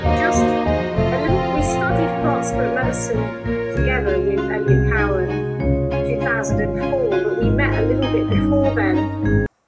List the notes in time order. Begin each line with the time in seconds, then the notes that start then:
Already playing: D#3 A#3 D#4 F#4 A#4
0.01 D#2 C5
0.05 D#2 A#3 F#4 C5 D#5
0.35 D#2 F#4 C5 D#5
0.65 D#2 G#3 F#4 C5 D#5
0.79 F3
0.83 D#4
0.88 F4
0.92 A4
0.96 F1 F2 A3 F4 A4 D#5
1.27 F1 F2 C4 F4 A4 D#5
1.58 F1 F2 F4 A4 D#5
1.72 A#2
1.77 C#4
1.81 F4
1.86 A#2 A#4 C#5
1.90 A#1 A#3 C#4 F4 A#4
2.20 A#1 A#2 F4 A#4 C#5
2.51 A#1 A#2 F4 A#4 C#5
2.82 A#1 A#2 D#4 F4 A#4 C#5
3.13 A#1 A#2 C#4 F4 A#4 C#5
3.44 A#1 A#2 A#3 F4 A#4 C#5
3.76 C#2 C#3 G#3 F4 G#4, triangle
4.06 C#4 F4 F5
4.36 F4 F#4 G#4 F5
4.67 C2 C3 F#4 G#4
4.97 D#4 F#4 G#5
5.29 D#4 F#4 G#4 G#5
5.60 C#2 C#3 F4 C#5
5.90 C#4 F4 G#5
6.21 C#4 F4 G#4 G#5
6.51 G#1 G#2 F5
6.81 C#4 F4 G#4 G#5
7.11 C#4 F4 F#4 G#5
7.41 G#1 G#2 C4 D#4 F4
7.72 C4 D#4 G#5
8.02 C4 D#4 G#4 G#5
8.32 G1 G2 C#4 D#4
8.63 C#4 D#4 A#5
8.94 C#4 D#4 A#4 A#5
9.25 G#1 G#2 C4 G#4